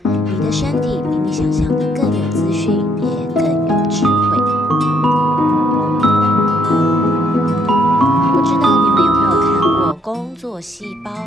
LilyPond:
<<
  \new Staff \with { instrumentName = "Glockenspiel" } { \time 6/8 \key gis \minor \tempo 4. = 61 r2. | r2. | dis'''4 cis'''8 b''4. | e'''4. r4 b''8 |
cis'''4 dis'''8 e'''4 cis'''8 | }
  \new Staff \with { instrumentName = "Felt piano" } { \clef bass \time 6/8 \key gis \minor gis,8 dis8 b8 dis'8 dis8 b8 | gis,8 e8 gis8 b8 <e e''>8 <gis gis''>8 | gis,8 b8 dis8 b8 dis'8 b8 | gis,8 gis8 e8 gis8 b8 gis8 |
cis8 e'8 gis8 e'8 gis'8 e'8 | }
  \new Staff \with { instrumentName = "Ambient pad" } { \clef bass \time 6/8 \key gis \minor << { r2. | r2. | <gis, b>2. | <gis, b>2. |
cis,2. | } \\ { r2. | r2. | dis2. | e2.~ |
e2. | } >> }
>>